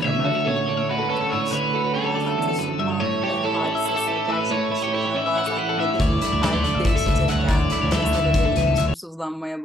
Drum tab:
HH |-------|-------|-------|-------|
SD |-------|-------|-------|-------|
BD |-------|-------|-------|-------|

HH |xxxxxxx|xxxxxxx|
SD |-oo---o|-oo--o-|
BD |o---oo-|o---o--|